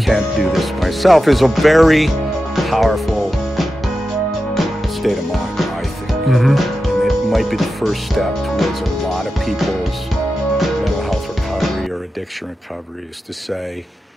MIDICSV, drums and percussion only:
0, 0, Header, 1, 2, 480
1, 0, Start_track
1, 0, Tempo, 502513
1, 66, Time_signature, 4, 2, 24, 8
1, 11332, End_track
2, 0, Start_track
2, 0, Title_t, "Drums"
2, 67, Note_on_c, 9, 36, 116
2, 68, Note_on_c, 9, 49, 108
2, 163, Note_off_c, 9, 36, 0
2, 164, Note_off_c, 9, 49, 0
2, 306, Note_on_c, 9, 46, 70
2, 308, Note_on_c, 9, 44, 61
2, 401, Note_off_c, 9, 46, 0
2, 403, Note_off_c, 9, 44, 0
2, 536, Note_on_c, 9, 39, 88
2, 543, Note_on_c, 9, 38, 114
2, 544, Note_on_c, 9, 46, 97
2, 546, Note_on_c, 9, 44, 62
2, 631, Note_off_c, 9, 39, 0
2, 639, Note_off_c, 9, 38, 0
2, 639, Note_off_c, 9, 46, 0
2, 642, Note_off_c, 9, 44, 0
2, 785, Note_on_c, 9, 36, 98
2, 785, Note_on_c, 9, 44, 65
2, 786, Note_on_c, 9, 46, 68
2, 880, Note_off_c, 9, 44, 0
2, 881, Note_off_c, 9, 36, 0
2, 881, Note_off_c, 9, 46, 0
2, 905, Note_on_c, 9, 38, 36
2, 1000, Note_off_c, 9, 38, 0
2, 1021, Note_on_c, 9, 44, 68
2, 1022, Note_on_c, 9, 46, 92
2, 1117, Note_off_c, 9, 44, 0
2, 1118, Note_off_c, 9, 46, 0
2, 1263, Note_on_c, 9, 44, 69
2, 1264, Note_on_c, 9, 36, 105
2, 1264, Note_on_c, 9, 46, 69
2, 1358, Note_off_c, 9, 44, 0
2, 1360, Note_off_c, 9, 36, 0
2, 1360, Note_off_c, 9, 46, 0
2, 1497, Note_on_c, 9, 39, 84
2, 1500, Note_on_c, 9, 46, 89
2, 1504, Note_on_c, 9, 38, 109
2, 1506, Note_on_c, 9, 44, 65
2, 1592, Note_off_c, 9, 39, 0
2, 1596, Note_off_c, 9, 46, 0
2, 1599, Note_off_c, 9, 38, 0
2, 1601, Note_off_c, 9, 44, 0
2, 1743, Note_on_c, 9, 36, 92
2, 1747, Note_on_c, 9, 44, 65
2, 1748, Note_on_c, 9, 46, 82
2, 1838, Note_off_c, 9, 36, 0
2, 1842, Note_off_c, 9, 44, 0
2, 1843, Note_off_c, 9, 46, 0
2, 1981, Note_on_c, 9, 44, 68
2, 1981, Note_on_c, 9, 46, 86
2, 1982, Note_on_c, 9, 36, 115
2, 2076, Note_off_c, 9, 46, 0
2, 2077, Note_off_c, 9, 44, 0
2, 2078, Note_off_c, 9, 36, 0
2, 2221, Note_on_c, 9, 46, 72
2, 2223, Note_on_c, 9, 44, 66
2, 2316, Note_off_c, 9, 46, 0
2, 2318, Note_off_c, 9, 44, 0
2, 2347, Note_on_c, 9, 46, 59
2, 2442, Note_off_c, 9, 46, 0
2, 2453, Note_on_c, 9, 39, 97
2, 2460, Note_on_c, 9, 38, 119
2, 2460, Note_on_c, 9, 46, 95
2, 2463, Note_on_c, 9, 44, 65
2, 2548, Note_off_c, 9, 39, 0
2, 2556, Note_off_c, 9, 38, 0
2, 2556, Note_off_c, 9, 46, 0
2, 2559, Note_off_c, 9, 44, 0
2, 2584, Note_on_c, 9, 44, 64
2, 2680, Note_off_c, 9, 44, 0
2, 2703, Note_on_c, 9, 36, 101
2, 2703, Note_on_c, 9, 44, 69
2, 2704, Note_on_c, 9, 46, 71
2, 2798, Note_off_c, 9, 36, 0
2, 2798, Note_off_c, 9, 44, 0
2, 2799, Note_off_c, 9, 46, 0
2, 2943, Note_on_c, 9, 44, 64
2, 2943, Note_on_c, 9, 46, 94
2, 2945, Note_on_c, 9, 36, 102
2, 3038, Note_off_c, 9, 44, 0
2, 3039, Note_off_c, 9, 46, 0
2, 3040, Note_off_c, 9, 36, 0
2, 3182, Note_on_c, 9, 44, 65
2, 3183, Note_on_c, 9, 46, 71
2, 3184, Note_on_c, 9, 36, 97
2, 3278, Note_off_c, 9, 44, 0
2, 3279, Note_off_c, 9, 36, 0
2, 3279, Note_off_c, 9, 46, 0
2, 3417, Note_on_c, 9, 39, 80
2, 3420, Note_on_c, 9, 46, 87
2, 3424, Note_on_c, 9, 38, 108
2, 3426, Note_on_c, 9, 44, 62
2, 3512, Note_off_c, 9, 39, 0
2, 3516, Note_off_c, 9, 46, 0
2, 3520, Note_off_c, 9, 38, 0
2, 3522, Note_off_c, 9, 44, 0
2, 3665, Note_on_c, 9, 36, 108
2, 3671, Note_on_c, 9, 44, 63
2, 3672, Note_on_c, 9, 46, 80
2, 3761, Note_off_c, 9, 36, 0
2, 3766, Note_off_c, 9, 44, 0
2, 3768, Note_off_c, 9, 46, 0
2, 3903, Note_on_c, 9, 46, 85
2, 3904, Note_on_c, 9, 44, 71
2, 3998, Note_off_c, 9, 46, 0
2, 3999, Note_off_c, 9, 44, 0
2, 4143, Note_on_c, 9, 46, 74
2, 4145, Note_on_c, 9, 44, 63
2, 4239, Note_off_c, 9, 46, 0
2, 4241, Note_off_c, 9, 44, 0
2, 4373, Note_on_c, 9, 39, 98
2, 4381, Note_on_c, 9, 38, 121
2, 4381, Note_on_c, 9, 46, 97
2, 4384, Note_on_c, 9, 44, 64
2, 4469, Note_off_c, 9, 39, 0
2, 4476, Note_off_c, 9, 38, 0
2, 4476, Note_off_c, 9, 46, 0
2, 4479, Note_off_c, 9, 44, 0
2, 4501, Note_on_c, 9, 46, 49
2, 4597, Note_off_c, 9, 46, 0
2, 4621, Note_on_c, 9, 44, 64
2, 4622, Note_on_c, 9, 36, 101
2, 4622, Note_on_c, 9, 46, 68
2, 4717, Note_off_c, 9, 44, 0
2, 4718, Note_off_c, 9, 36, 0
2, 4718, Note_off_c, 9, 46, 0
2, 4742, Note_on_c, 9, 38, 37
2, 4742, Note_on_c, 9, 44, 67
2, 4837, Note_off_c, 9, 38, 0
2, 4837, Note_off_c, 9, 44, 0
2, 4863, Note_on_c, 9, 44, 67
2, 4864, Note_on_c, 9, 46, 91
2, 4959, Note_off_c, 9, 44, 0
2, 4959, Note_off_c, 9, 46, 0
2, 5103, Note_on_c, 9, 36, 101
2, 5103, Note_on_c, 9, 44, 68
2, 5104, Note_on_c, 9, 46, 73
2, 5198, Note_off_c, 9, 44, 0
2, 5199, Note_off_c, 9, 36, 0
2, 5199, Note_off_c, 9, 46, 0
2, 5334, Note_on_c, 9, 39, 84
2, 5337, Note_on_c, 9, 46, 90
2, 5341, Note_on_c, 9, 38, 107
2, 5343, Note_on_c, 9, 44, 62
2, 5429, Note_off_c, 9, 39, 0
2, 5433, Note_off_c, 9, 46, 0
2, 5437, Note_off_c, 9, 38, 0
2, 5439, Note_off_c, 9, 44, 0
2, 5580, Note_on_c, 9, 36, 81
2, 5582, Note_on_c, 9, 44, 65
2, 5583, Note_on_c, 9, 46, 84
2, 5675, Note_off_c, 9, 36, 0
2, 5678, Note_off_c, 9, 44, 0
2, 5679, Note_off_c, 9, 46, 0
2, 5819, Note_on_c, 9, 44, 70
2, 5819, Note_on_c, 9, 46, 89
2, 5820, Note_on_c, 9, 36, 121
2, 5914, Note_off_c, 9, 46, 0
2, 5915, Note_off_c, 9, 36, 0
2, 5915, Note_off_c, 9, 44, 0
2, 6055, Note_on_c, 9, 46, 68
2, 6057, Note_on_c, 9, 44, 67
2, 6151, Note_off_c, 9, 46, 0
2, 6153, Note_off_c, 9, 44, 0
2, 6183, Note_on_c, 9, 46, 55
2, 6279, Note_off_c, 9, 46, 0
2, 6286, Note_on_c, 9, 39, 95
2, 6293, Note_on_c, 9, 38, 117
2, 6293, Note_on_c, 9, 46, 93
2, 6296, Note_on_c, 9, 44, 70
2, 6381, Note_off_c, 9, 39, 0
2, 6389, Note_off_c, 9, 38, 0
2, 6389, Note_off_c, 9, 46, 0
2, 6392, Note_off_c, 9, 44, 0
2, 6416, Note_on_c, 9, 44, 66
2, 6512, Note_off_c, 9, 44, 0
2, 6534, Note_on_c, 9, 44, 64
2, 6535, Note_on_c, 9, 46, 68
2, 6539, Note_on_c, 9, 36, 104
2, 6630, Note_off_c, 9, 44, 0
2, 6631, Note_off_c, 9, 46, 0
2, 6635, Note_off_c, 9, 36, 0
2, 6777, Note_on_c, 9, 44, 65
2, 6778, Note_on_c, 9, 46, 95
2, 6783, Note_on_c, 9, 36, 105
2, 6873, Note_off_c, 9, 44, 0
2, 6874, Note_off_c, 9, 46, 0
2, 6878, Note_off_c, 9, 36, 0
2, 7018, Note_on_c, 9, 44, 66
2, 7019, Note_on_c, 9, 46, 68
2, 7021, Note_on_c, 9, 36, 107
2, 7114, Note_off_c, 9, 44, 0
2, 7115, Note_off_c, 9, 46, 0
2, 7117, Note_off_c, 9, 36, 0
2, 7253, Note_on_c, 9, 39, 86
2, 7256, Note_on_c, 9, 46, 91
2, 7260, Note_on_c, 9, 38, 109
2, 7262, Note_on_c, 9, 44, 65
2, 7348, Note_off_c, 9, 39, 0
2, 7352, Note_off_c, 9, 46, 0
2, 7356, Note_off_c, 9, 38, 0
2, 7358, Note_off_c, 9, 44, 0
2, 7503, Note_on_c, 9, 44, 59
2, 7504, Note_on_c, 9, 46, 83
2, 7599, Note_off_c, 9, 44, 0
2, 7600, Note_off_c, 9, 46, 0
2, 7742, Note_on_c, 9, 36, 115
2, 7743, Note_on_c, 9, 46, 92
2, 7744, Note_on_c, 9, 44, 68
2, 7748, Note_on_c, 9, 54, 46
2, 7838, Note_off_c, 9, 36, 0
2, 7839, Note_off_c, 9, 46, 0
2, 7840, Note_off_c, 9, 44, 0
2, 7843, Note_off_c, 9, 54, 0
2, 7982, Note_on_c, 9, 46, 70
2, 7984, Note_on_c, 9, 44, 65
2, 7987, Note_on_c, 9, 54, 58
2, 8078, Note_off_c, 9, 46, 0
2, 8080, Note_off_c, 9, 44, 0
2, 8083, Note_off_c, 9, 54, 0
2, 8109, Note_on_c, 9, 46, 56
2, 8205, Note_off_c, 9, 46, 0
2, 8214, Note_on_c, 9, 39, 89
2, 8221, Note_on_c, 9, 38, 127
2, 8221, Note_on_c, 9, 46, 91
2, 8224, Note_on_c, 9, 44, 70
2, 8228, Note_on_c, 9, 54, 81
2, 8309, Note_off_c, 9, 39, 0
2, 8317, Note_off_c, 9, 38, 0
2, 8317, Note_off_c, 9, 46, 0
2, 8319, Note_off_c, 9, 44, 0
2, 8324, Note_off_c, 9, 54, 0
2, 8344, Note_on_c, 9, 46, 51
2, 8347, Note_on_c, 9, 44, 63
2, 8440, Note_off_c, 9, 46, 0
2, 8443, Note_off_c, 9, 44, 0
2, 8462, Note_on_c, 9, 36, 99
2, 8463, Note_on_c, 9, 44, 67
2, 8464, Note_on_c, 9, 46, 67
2, 8467, Note_on_c, 9, 54, 52
2, 8558, Note_off_c, 9, 36, 0
2, 8558, Note_off_c, 9, 44, 0
2, 8559, Note_off_c, 9, 46, 0
2, 8563, Note_off_c, 9, 54, 0
2, 8584, Note_on_c, 9, 38, 38
2, 8584, Note_on_c, 9, 44, 70
2, 8598, Note_on_c, 9, 54, 30
2, 8680, Note_off_c, 9, 38, 0
2, 8680, Note_off_c, 9, 44, 0
2, 8693, Note_off_c, 9, 54, 0
2, 8703, Note_on_c, 9, 44, 61
2, 8704, Note_on_c, 9, 46, 97
2, 8713, Note_on_c, 9, 54, 49
2, 8799, Note_off_c, 9, 44, 0
2, 8799, Note_off_c, 9, 46, 0
2, 8809, Note_off_c, 9, 54, 0
2, 8943, Note_on_c, 9, 36, 106
2, 8944, Note_on_c, 9, 44, 69
2, 8945, Note_on_c, 9, 46, 68
2, 8953, Note_on_c, 9, 54, 58
2, 9039, Note_off_c, 9, 36, 0
2, 9039, Note_off_c, 9, 44, 0
2, 9040, Note_off_c, 9, 46, 0
2, 9049, Note_off_c, 9, 54, 0
2, 9172, Note_on_c, 9, 39, 88
2, 9175, Note_on_c, 9, 46, 94
2, 9179, Note_on_c, 9, 38, 109
2, 9181, Note_on_c, 9, 44, 65
2, 9186, Note_on_c, 9, 54, 92
2, 9267, Note_off_c, 9, 39, 0
2, 9271, Note_off_c, 9, 46, 0
2, 9275, Note_off_c, 9, 38, 0
2, 9277, Note_off_c, 9, 44, 0
2, 9281, Note_off_c, 9, 54, 0
2, 9420, Note_on_c, 9, 36, 87
2, 9421, Note_on_c, 9, 44, 67
2, 9422, Note_on_c, 9, 46, 80
2, 9432, Note_on_c, 9, 54, 54
2, 9515, Note_off_c, 9, 36, 0
2, 9517, Note_off_c, 9, 44, 0
2, 9518, Note_off_c, 9, 46, 0
2, 9528, Note_off_c, 9, 54, 0
2, 9661, Note_on_c, 9, 46, 93
2, 9662, Note_on_c, 9, 36, 115
2, 9662, Note_on_c, 9, 44, 70
2, 9673, Note_on_c, 9, 54, 46
2, 9757, Note_off_c, 9, 36, 0
2, 9757, Note_off_c, 9, 46, 0
2, 9758, Note_off_c, 9, 44, 0
2, 9768, Note_off_c, 9, 54, 0
2, 9898, Note_on_c, 9, 46, 72
2, 9901, Note_on_c, 9, 44, 63
2, 9908, Note_on_c, 9, 54, 54
2, 9994, Note_off_c, 9, 46, 0
2, 9996, Note_off_c, 9, 44, 0
2, 10003, Note_off_c, 9, 54, 0
2, 10026, Note_on_c, 9, 46, 58
2, 10121, Note_off_c, 9, 46, 0
2, 10133, Note_on_c, 9, 39, 92
2, 10140, Note_on_c, 9, 38, 120
2, 10140, Note_on_c, 9, 46, 86
2, 10143, Note_on_c, 9, 44, 71
2, 10147, Note_on_c, 9, 54, 93
2, 10228, Note_off_c, 9, 39, 0
2, 10236, Note_off_c, 9, 38, 0
2, 10236, Note_off_c, 9, 46, 0
2, 10238, Note_off_c, 9, 44, 0
2, 10242, Note_off_c, 9, 54, 0
2, 10264, Note_on_c, 9, 44, 65
2, 10359, Note_off_c, 9, 44, 0
2, 10382, Note_on_c, 9, 44, 68
2, 10383, Note_on_c, 9, 36, 103
2, 10383, Note_on_c, 9, 46, 68
2, 10388, Note_on_c, 9, 54, 52
2, 10477, Note_off_c, 9, 44, 0
2, 10478, Note_off_c, 9, 46, 0
2, 10479, Note_off_c, 9, 36, 0
2, 10484, Note_off_c, 9, 54, 0
2, 10510, Note_on_c, 9, 54, 30
2, 10606, Note_off_c, 9, 54, 0
2, 10626, Note_on_c, 9, 54, 52
2, 10627, Note_on_c, 9, 36, 103
2, 10627, Note_on_c, 9, 44, 64
2, 10628, Note_on_c, 9, 46, 91
2, 10722, Note_off_c, 9, 54, 0
2, 10723, Note_off_c, 9, 36, 0
2, 10723, Note_off_c, 9, 44, 0
2, 10723, Note_off_c, 9, 46, 0
2, 10865, Note_on_c, 9, 36, 105
2, 10865, Note_on_c, 9, 44, 68
2, 10865, Note_on_c, 9, 54, 56
2, 10866, Note_on_c, 9, 46, 73
2, 10960, Note_off_c, 9, 36, 0
2, 10961, Note_off_c, 9, 44, 0
2, 10961, Note_off_c, 9, 54, 0
2, 10962, Note_off_c, 9, 46, 0
2, 11091, Note_on_c, 9, 39, 86
2, 11095, Note_on_c, 9, 46, 95
2, 11098, Note_on_c, 9, 38, 113
2, 11100, Note_on_c, 9, 44, 63
2, 11105, Note_on_c, 9, 54, 97
2, 11187, Note_off_c, 9, 39, 0
2, 11190, Note_off_c, 9, 46, 0
2, 11194, Note_off_c, 9, 38, 0
2, 11196, Note_off_c, 9, 44, 0
2, 11200, Note_off_c, 9, 54, 0
2, 11332, End_track
0, 0, End_of_file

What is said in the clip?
can't do this myself is a very powerful state of mind, I think. Mm-hmm. And it might be the first step towards a lot of people's mental health recovery or addiction recovery is to say,